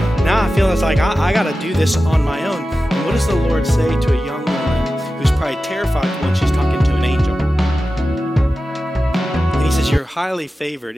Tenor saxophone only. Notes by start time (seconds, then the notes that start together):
0.00 B3
0.18 C#4
2.13 E4
2.91 C#4
3.69 B3
4.47 E4
5.25 F#4
5.45 E4
6.42 F#4
8.37 C#4
8.57 E4
9.15 F#4
9.92 G#4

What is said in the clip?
Now I feel it's like I, I got to do this on my own. And what does the Lord say to a young woman who's probably terrified when she's talking to an angel? And he says, You're highly favored.